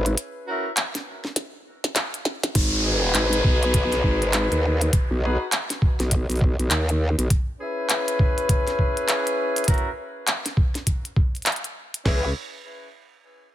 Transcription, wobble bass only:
Already playing: G#1
2.55 G#1
3.14 G#1
3.44 B1
4.04 G#1
4.51 D#2
5.11 B1
6.00 B1
6.29 B1
6.59 B1
6.70 D#2
7.18 B1
12.05 C#2

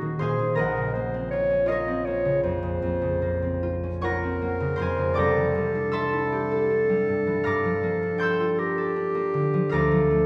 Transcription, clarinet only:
Already playing: F#4
0.19 G#4
0.57 A#4
0.93 C5
1.31 C#5
1.68 D#5
2.05 C#5
2.44 C5
4.03 A#4
5.18 A4
8.59 G4
9.72 A4

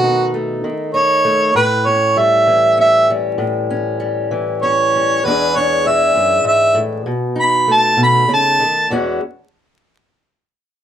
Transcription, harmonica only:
Already playing: F#4
0.94 C#5
1.56 B4
1.86 C#5
2.18 E5
2.81 E5
4.62 C#5
5.25 B4
5.56 C#5
5.87 E5
6.47 E5
7.40 B5
7.73 A5
8.03 B5
8.34 A5

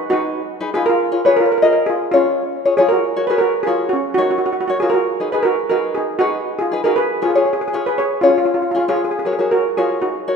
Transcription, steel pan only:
Already playing: D#4
0.10 D#4 F#4
0.74 F4 G#4
0.86 F4 A#4
1.25 G#4 B4
1.37 F4 A#4
1.46 A#4
1.52 A#4
1.58 A#4
1.64 A#4
1.73 A#4
1.86 F4 G#4
2.12 C#4 F4
2.77 F4 G#4
2.89 F#4 A#4
3.27 G#4 B4
3.38 F#4 A#4
3.63 F4 G#4
3.89 C#4 F#4
4.14 D#4 F#4
4.22 F#4
4.31 F#4
4.38 F#4
4.46 F#4
4.53 F#4
4.61 F#4
4.68 F#4
4.80 F4 G#4
4.90 A#4
4.94 F#4
5.32 G#4 B4
5.43 F#4 A#4
5.69 F#4 A#4
5.95 D#4 G#4
6.19 D#4 F#4
6.59 F4 G#4
6.84 F#4 A#4
6.96 G#4 B4
7.23 F4 G#4
7.30 G#4
7.38 G#4
7.45 G#4
7.53 G#4
7.61 G#4
7.68 G#4
7.76 G#4
7.86 G#4 B4
7.98 G#4 C#5
8.21 C#4 F4
8.30 F4
8.38 F4
8.45 F4
8.54 F4
8.62 F4
8.71 F4
8.79 F4
8.89 F4 G#4
8.96 G#4
9.04 G#4
9.11 G#4
9.19 G#4
9.25 G#4
9.33 G#4
9.40 G#4
9.51 F#4 A#4
9.77 F4 G#4
10.01 D#4 F#4

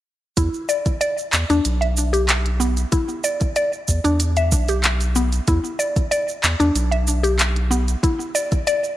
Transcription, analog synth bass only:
0.37 E2
1.33 E2
1.50 E2
1.66 B1
3.88 E2
4.05 E2
4.52 B1
5.48 E2
6.44 E2
6.60 E2
6.75 B1

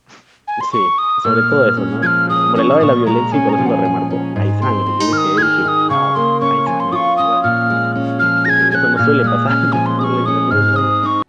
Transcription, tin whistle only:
0.48 G#5
0.61 C6
0.72 C#6
0.98 D#6
1.25 F6
2.02 G#6
2.06 F6
2.29 D#6
2.55 C#6 D#6
2.80 C#6 D#6
3.06 A#5
3.32 G#5
3.49 G#5 A#5
3.66 F#5 G#5
4.62 C6
5.13 F6
5.18 D#6
5.38 G#6
5.43 F6
5.65 D#6 F6
5.90 C#6
6.15 C6
6.41 C#6
6.67 G#5
6.80 C6
6.92 C#6 D#6
7.17 D#6
7.43 F6
8.19 F6
8.45 A#6
8.50 G#6
8.71 F#6 G#6
8.96 F6
9.22 F6
9.27 D#6
9.47 F6
9.72 G#5
9.86 C6
9.99 D#6
10.04 C#6
10.26 D#6
10.51 F6
10.76 D#6
11.02 D#6
11.06 C#6

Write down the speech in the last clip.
Sí, sobre todo eso, ¿no? Por el lado de la violencia, y por eso lo remarco, hay sangre. Yo me quedé y dije, wow, hay sangre, de verdad. Que, eso no suele pasar, ¿no? no al menos no,